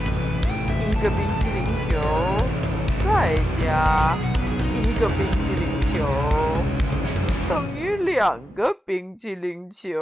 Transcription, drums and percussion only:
0, 0, Header, 1, 2, 480
1, 0, Start_track
1, 0, Key_signature, 4, "major"
1, 0, Tempo, 488998
1, 1390, Time_signature, 4, 2, 24, 8
1, 8567, End_track
2, 0, Start_track
2, 0, Title_t, "Drums"
2, 60, Note_on_c, 9, 43, 93
2, 158, Note_off_c, 9, 43, 0
2, 423, Note_on_c, 9, 36, 116
2, 423, Note_on_c, 9, 43, 78
2, 521, Note_off_c, 9, 36, 0
2, 521, Note_off_c, 9, 43, 0
2, 667, Note_on_c, 9, 43, 87
2, 765, Note_off_c, 9, 43, 0
2, 908, Note_on_c, 9, 36, 107
2, 1006, Note_off_c, 9, 36, 0
2, 1027, Note_on_c, 9, 43, 87
2, 1125, Note_off_c, 9, 43, 0
2, 1145, Note_on_c, 9, 47, 77
2, 1243, Note_off_c, 9, 47, 0
2, 1265, Note_on_c, 9, 47, 78
2, 1364, Note_off_c, 9, 47, 0
2, 1384, Note_on_c, 9, 43, 86
2, 1386, Note_on_c, 9, 36, 113
2, 1482, Note_off_c, 9, 43, 0
2, 1484, Note_off_c, 9, 36, 0
2, 1626, Note_on_c, 9, 43, 81
2, 1724, Note_off_c, 9, 43, 0
2, 1869, Note_on_c, 9, 36, 110
2, 1968, Note_off_c, 9, 36, 0
2, 1989, Note_on_c, 9, 43, 91
2, 2087, Note_off_c, 9, 43, 0
2, 2341, Note_on_c, 9, 43, 89
2, 2349, Note_on_c, 9, 36, 110
2, 2439, Note_off_c, 9, 43, 0
2, 2447, Note_off_c, 9, 36, 0
2, 2584, Note_on_c, 9, 43, 90
2, 2682, Note_off_c, 9, 43, 0
2, 2830, Note_on_c, 9, 36, 100
2, 2928, Note_off_c, 9, 36, 0
2, 2948, Note_on_c, 9, 43, 92
2, 3046, Note_off_c, 9, 43, 0
2, 3066, Note_on_c, 9, 47, 80
2, 3164, Note_off_c, 9, 47, 0
2, 3177, Note_on_c, 9, 47, 79
2, 3275, Note_off_c, 9, 47, 0
2, 3297, Note_on_c, 9, 43, 77
2, 3307, Note_on_c, 9, 36, 100
2, 3395, Note_off_c, 9, 43, 0
2, 3405, Note_off_c, 9, 36, 0
2, 3540, Note_on_c, 9, 43, 83
2, 3638, Note_off_c, 9, 43, 0
2, 3788, Note_on_c, 9, 36, 101
2, 3886, Note_off_c, 9, 36, 0
2, 3904, Note_on_c, 9, 43, 89
2, 4002, Note_off_c, 9, 43, 0
2, 4266, Note_on_c, 9, 43, 84
2, 4270, Note_on_c, 9, 36, 113
2, 4364, Note_off_c, 9, 43, 0
2, 4368, Note_off_c, 9, 36, 0
2, 4509, Note_on_c, 9, 43, 86
2, 4607, Note_off_c, 9, 43, 0
2, 4753, Note_on_c, 9, 36, 110
2, 4851, Note_off_c, 9, 36, 0
2, 4872, Note_on_c, 9, 43, 98
2, 4970, Note_off_c, 9, 43, 0
2, 5001, Note_on_c, 9, 47, 77
2, 5099, Note_off_c, 9, 47, 0
2, 5111, Note_on_c, 9, 47, 84
2, 5209, Note_off_c, 9, 47, 0
2, 5226, Note_on_c, 9, 43, 75
2, 5233, Note_on_c, 9, 36, 114
2, 5325, Note_off_c, 9, 43, 0
2, 5331, Note_off_c, 9, 36, 0
2, 5470, Note_on_c, 9, 43, 82
2, 5568, Note_off_c, 9, 43, 0
2, 5714, Note_on_c, 9, 36, 112
2, 5813, Note_off_c, 9, 36, 0
2, 5839, Note_on_c, 9, 43, 88
2, 5937, Note_off_c, 9, 43, 0
2, 6193, Note_on_c, 9, 43, 90
2, 6195, Note_on_c, 9, 36, 114
2, 6292, Note_off_c, 9, 43, 0
2, 6293, Note_off_c, 9, 36, 0
2, 6431, Note_on_c, 9, 43, 87
2, 6529, Note_off_c, 9, 43, 0
2, 6673, Note_on_c, 9, 36, 110
2, 6772, Note_off_c, 9, 36, 0
2, 6797, Note_on_c, 9, 43, 99
2, 6895, Note_off_c, 9, 43, 0
2, 6920, Note_on_c, 9, 38, 66
2, 7018, Note_off_c, 9, 38, 0
2, 7028, Note_on_c, 9, 43, 97
2, 7126, Note_off_c, 9, 43, 0
2, 7153, Note_on_c, 9, 36, 100
2, 7158, Note_on_c, 9, 38, 107
2, 7251, Note_off_c, 9, 36, 0
2, 7256, Note_off_c, 9, 38, 0
2, 8567, End_track
0, 0, End_of_file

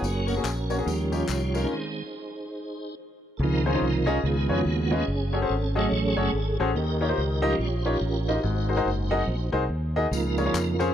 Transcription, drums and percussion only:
0, 0, Header, 1, 2, 480
1, 0, Start_track
1, 0, Key_signature, -5, "major"
1, 0, Tempo, 420757
1, 25, Time_signature, 4, 2, 24, 8
1, 12472, End_track
2, 0, Start_track
2, 0, Title_t, "Drums"
2, 44, Note_on_c, 9, 54, 75
2, 158, Note_off_c, 9, 54, 0
2, 320, Note_on_c, 9, 54, 47
2, 434, Note_off_c, 9, 54, 0
2, 512, Note_on_c, 9, 39, 93
2, 512, Note_on_c, 9, 54, 83
2, 626, Note_off_c, 9, 39, 0
2, 626, Note_off_c, 9, 54, 0
2, 800, Note_on_c, 9, 54, 48
2, 914, Note_off_c, 9, 54, 0
2, 1000, Note_on_c, 9, 54, 67
2, 1114, Note_off_c, 9, 54, 0
2, 1282, Note_on_c, 9, 54, 48
2, 1397, Note_off_c, 9, 54, 0
2, 1467, Note_on_c, 9, 39, 77
2, 1467, Note_on_c, 9, 54, 88
2, 1581, Note_off_c, 9, 39, 0
2, 1581, Note_off_c, 9, 54, 0
2, 1766, Note_on_c, 9, 54, 59
2, 1880, Note_off_c, 9, 54, 0
2, 11555, Note_on_c, 9, 54, 85
2, 11669, Note_off_c, 9, 54, 0
2, 11839, Note_on_c, 9, 54, 52
2, 11953, Note_off_c, 9, 54, 0
2, 12036, Note_on_c, 9, 39, 93
2, 12036, Note_on_c, 9, 54, 100
2, 12150, Note_off_c, 9, 39, 0
2, 12150, Note_off_c, 9, 54, 0
2, 12325, Note_on_c, 9, 54, 47
2, 12439, Note_off_c, 9, 54, 0
2, 12472, End_track
0, 0, End_of_file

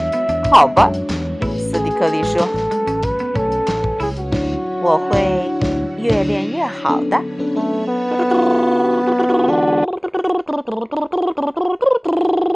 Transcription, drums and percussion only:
0, 0, Header, 1, 2, 480
1, 0, Start_track
1, 0, Tempo, 645161
1, 1296, Time_signature, 4, 2, 24, 8
1, 7326, End_track
2, 0, Start_track
2, 0, Title_t, "Drums"
2, 93, Note_on_c, 9, 42, 70
2, 168, Note_off_c, 9, 42, 0
2, 216, Note_on_c, 9, 42, 51
2, 290, Note_off_c, 9, 42, 0
2, 331, Note_on_c, 9, 42, 91
2, 335, Note_on_c, 9, 36, 82
2, 405, Note_off_c, 9, 42, 0
2, 409, Note_off_c, 9, 36, 0
2, 571, Note_on_c, 9, 42, 73
2, 575, Note_on_c, 9, 36, 78
2, 645, Note_off_c, 9, 42, 0
2, 649, Note_off_c, 9, 36, 0
2, 697, Note_on_c, 9, 42, 47
2, 771, Note_off_c, 9, 42, 0
2, 812, Note_on_c, 9, 42, 87
2, 815, Note_on_c, 9, 39, 77
2, 820, Note_on_c, 9, 38, 94
2, 887, Note_off_c, 9, 42, 0
2, 889, Note_off_c, 9, 39, 0
2, 894, Note_off_c, 9, 38, 0
2, 1055, Note_on_c, 9, 36, 90
2, 1055, Note_on_c, 9, 46, 70
2, 1129, Note_off_c, 9, 46, 0
2, 1130, Note_off_c, 9, 36, 0
2, 1176, Note_on_c, 9, 42, 48
2, 1250, Note_off_c, 9, 42, 0
2, 1292, Note_on_c, 9, 42, 90
2, 1367, Note_off_c, 9, 42, 0
2, 1416, Note_on_c, 9, 42, 35
2, 1491, Note_off_c, 9, 42, 0
2, 1541, Note_on_c, 9, 42, 70
2, 1615, Note_off_c, 9, 42, 0
2, 1657, Note_on_c, 9, 42, 47
2, 1666, Note_on_c, 9, 38, 33
2, 1731, Note_off_c, 9, 42, 0
2, 1741, Note_off_c, 9, 38, 0
2, 1777, Note_on_c, 9, 39, 79
2, 1779, Note_on_c, 9, 42, 92
2, 1785, Note_on_c, 9, 38, 119
2, 1852, Note_off_c, 9, 39, 0
2, 1853, Note_off_c, 9, 42, 0
2, 1859, Note_off_c, 9, 38, 0
2, 1902, Note_on_c, 9, 42, 31
2, 1909, Note_on_c, 9, 38, 31
2, 1976, Note_off_c, 9, 42, 0
2, 1983, Note_off_c, 9, 38, 0
2, 2019, Note_on_c, 9, 42, 62
2, 2094, Note_off_c, 9, 42, 0
2, 2138, Note_on_c, 9, 42, 57
2, 2212, Note_off_c, 9, 42, 0
2, 2251, Note_on_c, 9, 42, 86
2, 2256, Note_on_c, 9, 36, 86
2, 2325, Note_off_c, 9, 42, 0
2, 2331, Note_off_c, 9, 36, 0
2, 2372, Note_on_c, 9, 42, 33
2, 2446, Note_off_c, 9, 42, 0
2, 2495, Note_on_c, 9, 36, 78
2, 2495, Note_on_c, 9, 42, 73
2, 2570, Note_off_c, 9, 36, 0
2, 2570, Note_off_c, 9, 42, 0
2, 2617, Note_on_c, 9, 42, 43
2, 2691, Note_off_c, 9, 42, 0
2, 2733, Note_on_c, 9, 42, 97
2, 2734, Note_on_c, 9, 39, 79
2, 2740, Note_on_c, 9, 38, 93
2, 2807, Note_off_c, 9, 42, 0
2, 2808, Note_off_c, 9, 39, 0
2, 2815, Note_off_c, 9, 38, 0
2, 2857, Note_on_c, 9, 36, 82
2, 2931, Note_off_c, 9, 36, 0
2, 2978, Note_on_c, 9, 46, 68
2, 3053, Note_off_c, 9, 46, 0
2, 3099, Note_on_c, 9, 42, 54
2, 3174, Note_off_c, 9, 42, 0
2, 3217, Note_on_c, 9, 36, 109
2, 3218, Note_on_c, 9, 49, 75
2, 3225, Note_on_c, 9, 38, 100
2, 3292, Note_off_c, 9, 36, 0
2, 3292, Note_off_c, 9, 49, 0
2, 3299, Note_off_c, 9, 38, 0
2, 3817, Note_on_c, 9, 36, 102
2, 3827, Note_on_c, 9, 38, 99
2, 3891, Note_off_c, 9, 36, 0
2, 3901, Note_off_c, 9, 38, 0
2, 4177, Note_on_c, 9, 36, 108
2, 4186, Note_on_c, 9, 38, 95
2, 4251, Note_off_c, 9, 36, 0
2, 4261, Note_off_c, 9, 38, 0
2, 4537, Note_on_c, 9, 36, 98
2, 4538, Note_on_c, 9, 49, 76
2, 4545, Note_on_c, 9, 38, 100
2, 4611, Note_off_c, 9, 36, 0
2, 4612, Note_off_c, 9, 49, 0
2, 4619, Note_off_c, 9, 38, 0
2, 7326, End_track
0, 0, End_of_file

